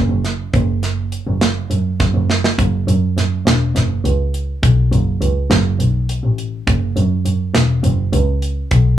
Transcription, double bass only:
0.09 F#1
0.54 F#1
1.27 F#1
1.70 F#2
2.00 F#1
2.14 F#1
2.59 F#1
2.87 F#2
3.17 F#2
3.46 E1
3.75 F#1
4.05 C#2
4.63 B1
4.92 F#1
5.21 C#2
5.50 F#1
5.79 B1
6.23 A1
6.67 F#1
6.96 F#2
7.25 F#2
7.55 E1
7.84 F#1
8.13 C#2
8.71 B1

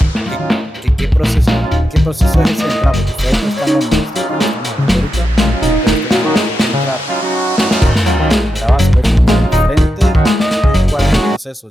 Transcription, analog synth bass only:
0.01 D#1
0.98 F#1
1.23 A#1
1.72 D#1
1.96 D#1
2.94 F#1
3.18 F#1
3.32 D#1
3.92 D#1
4.89 F#1
5.13 A#1
5.62 D#1
5.87 D#1
7.82 D#1
8.80 F#1
9.04 A#1
9.53 D#1
9.77 D#1
10.75 F#1
10.99 F#1
11.13 D#1

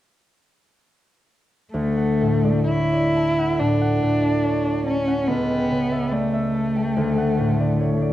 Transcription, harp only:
1.74 D2
1.97 F#5
2.21 A2
2.45 D5
2.69 C#5
2.93 D5
3.16 A5
3.38 F#5
3.60 A2
3.81 F#5
4.02 A2
4.22 D5
4.44 C#5
4.65 D5
4.87 A5
5.08 F#5
5.29 C#2
5.51 G5
5.71 C#3
5.92 E5
6.13 D5
6.33 E5
6.54 A5
6.76 G5
6.97 D2
7.18 F#5
7.39 A2
7.60 D5
7.80 C#5
8.02 D5

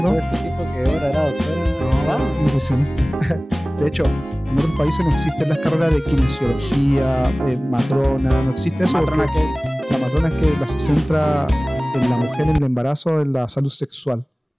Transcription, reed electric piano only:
Already playing: G#3 C4 D#4 G4
0.31 G#3 C4 D#4 G4
0.85 G#3 C4 D#4 G4
1.27 G#3 C4 D#4 G4
1.81 G#3 C4 D#4 G4
2.18 G#3 C4 D#4 G4
2.72 G#3 C4 D#4 G4
3.13 G#3 C4 D#4 G4
3.51 G#5
3.65 G#3 C4 D#4 G4
3.78 C5
4.04 G#3 C4 D#4 F4
4.58 G#3 C4 D#4 F4
5.11 G#3 C4 D#4 F4
5.52 G#3 C4 D#4 F4
6.06 G#3 C4 D#4 F4
6.45 G#3 C4 D#4 G4
6.97 G#3 C4 D#4 F4
7.40 G#3 C4 D#4 F4
7.92 G#3 C4 D#4 F4
8.30 A#3 C#4 E4 G4
8.84 A#3 C#4 E4 G4
9.37 A#3 C#4 E4 G4
9.79 A#3 C#4 E4 G4
10.30 A#3 C#4 E4 G4
10.69 G#3 C4 D#4 G4
11.23 G#3 C4 D#4 G4
11.64 A#3 C#4 E4 G4
12.17 A#3 C#4 E4 G4

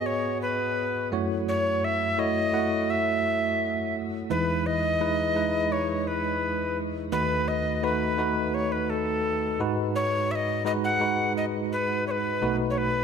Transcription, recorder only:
0.06 C#5
0.42 B4
1.48 C#5
1.84 E5
2.19 D#5
2.90 E5
4.30 B4
4.66 D#5
5.72 C#5
6.07 B4
7.12 B4
7.48 D#5
7.84 B4
8.54 C#5
8.72 B4
8.90 A4
9.96 C#5
10.31 E5
10.35 D#5
10.66 D#5
10.84 F#5
11.37 D#5
11.72 B4
12.07 B4 C#5
12.70 C#5
12.78 B4

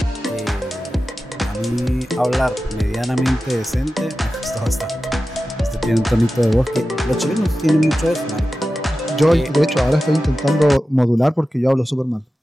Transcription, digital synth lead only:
0.25 D5
0.62 C5
0.71 E5
1.55 C5
1.64 C5
2.11 A4
2.25 A4
2.48 C5
2.57 A4
3.97 D5
4.34 C5
4.44 E5
4.81 E5
4.90 E5
5.04 E5
5.36 E5
5.60 D5
6.67 A4
6.90 G4
6.99 G4
7.13 G4
7.69 D5
8.06 C5
8.15 E5
8.62 D5
8.99 C5
9.09 E5
9.55 D5
9.92 C5
10.01 E5
10.48 D5

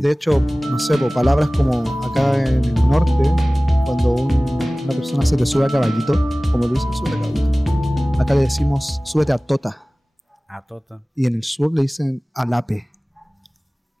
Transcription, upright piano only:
0.32 D3
0.62 A3
1.22 D4
1.85 A3
2.16 D3
2.45 A3
2.77 E3
3.06 B3
3.68 E4
4.29 B3
4.59 E3
4.91 B3
5.21 D3
5.51 A3
6.12 D4
6.75 A3
7.06 D3
7.35 A3
7.67 E3
7.96 B3
8.58 E4
9.19 B3
9.49 E3
9.81 B3

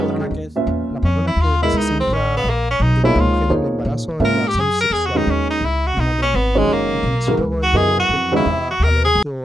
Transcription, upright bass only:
Already playing: F#2
0.31 D#2
0.67 E2
0.90 muted upright bass stroke
1.02 F2
1.36 D#2
1.72 C#2
2.07 A1
2.44 A#1
2.80 B1
3.15 C#2
3.50 D#2
3.85 A#2
4.08 muted upright bass stroke
4.20 G#2
4.54 F#2
4.90 E2
5.27 D#2
5.61 C#2
5.97 B1
6.34 G#1
6.68 F#1
7.03 B1
7.37 C#2
7.73 F#2
8.09 F2
8.46 E2
8.80 D#2
9.15 C#2

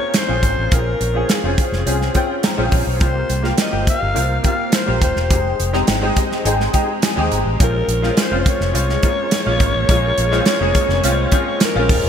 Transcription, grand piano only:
Already playing: A#3 C4 C#4 F4 G#4 A#4
0.27 C4 C#4 F4 G#4
0.71 C4 C#4 F4 G#4
1.14 C4 C#4 F4 G#4
1.44 C4 C#4 F4 G#4
1.86 C4 C#4 F4 G#4
2.15 C4 C#4 F4 G5
2.43 A#5
2.57 C4 C#4 F4 G#4 G#5
2.72 F5
2.99 A#3 C4 F4 G4
3.42 A#3 C4 F4 G4
3.71 A#3 C4 F4 G4
4.14 A#3 C4 F4 A#4
4.43 A#3 C4 F4 G4
4.86 A#3 C4 F4 G4
5.30 G#3 C4 D#4 G4
5.73 G#3 C4 D#4 G4
6.01 G#3 C4 D#4 G4
6.17 D#5
6.44 G#3 C4 D#4 G#4 G5
6.73 G#3 C4 D#4 G4 G5
7.02 G#5
7.16 G#3 C4 D#4 G4
7.31 A#5
7.59 G#3 C4 C#4 F4
8.02 G#3 C4 C#4 F4
8.30 G#3 C4 C#4 F4
8.73 G#3 C4 C#4 F4
9.02 G#3 A#3 C#4 F4
9.46 G#3 A#3 C#4 F4
9.89 G#3 A#3 C#4 F4
10.31 G#3 C4 C#4 F4
10.60 G#3 A#3 C#4 G#4
11.03 G#3 C4 C#4 F4
11.32 G#3 C4 C#4 F4
11.75 G#3 C4 C#4 F4

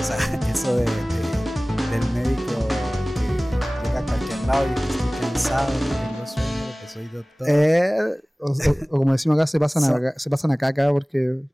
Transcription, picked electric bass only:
Already playing: A1
0.19 A1
0.41 A1
0.77 A1
1.10 E2
1.33 A1
1.68 A1
2.01 B1
2.25 B1
2.60 B1
2.93 F#1
3.16 B1
3.52 B1
3.85 B1
4.08 B1
4.44 B1
4.77 F#1
4.99 B1
5.35 B1
5.68 B1
5.91 A1
6.37 A1

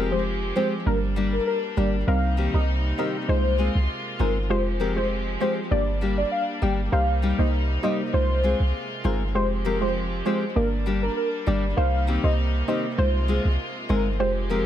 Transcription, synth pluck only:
0.12 F3 G#3 C4 G4
0.56 F3 G#3 C4 G4
0.86 G3 A#3 D4 A#4
1.77 G3 A#3 D4 A#4
2.07 G3 C4 D#4 A#4
2.54 G3 C4 D#4 A#4
2.98 G3 C4 D#4 A#4
3.29 G#3 D#4 F4 C5
4.20 G#3 D#4 F4 C5
4.50 G#3 F4 G4 C5
4.96 G#3 F4 G4 C5
5.41 G#3 F4 G4 C5
5.71 A#3 D4 G4 D5
6.62 A#3 D4 G4 D5
6.92 A#3 D#4 G4 C5
7.38 A#3 D#4 G4 C5
7.83 A#3 D#4 G4 C5
8.13 G#3 D#4 F4 C5
9.04 G#3 D#4 F4 C5
9.35 G#3 F4 G4 C5
9.81 G#3 F4 G4 C5
10.25 G#3 F4 G4 C5
10.56 A#3 D4 G4 D5
11.47 A#3 D4 G4 D5
11.77 A#3 D#4 G4 C5
12.23 A#3 D#4 G4 C5
12.68 A#3 D#4 G4 C5
12.98 G#3 D#4 F4 C5
13.89 G#3 D#4 F4 C5
14.19 G#3 F4 G4 C5

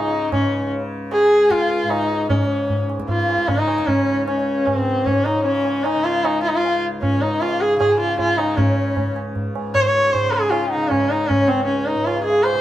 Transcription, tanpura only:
Already playing: C#2 G#2
0.00 C#3
0.60 C#3
1.21 C#2
1.83 G#2
2.29 G#2
2.90 C#3
3.51 C#3
4.12 C#2
4.74 G#2
5.33 C#3
5.95 C#3
6.55 C#2
7.16 G#2
7.75 C#3
8.36 C#3
8.95 C#2
9.53 G#2
10.13 C#3
10.75 C#3
11.35 C#2
11.95 G#2
12.54 C#3

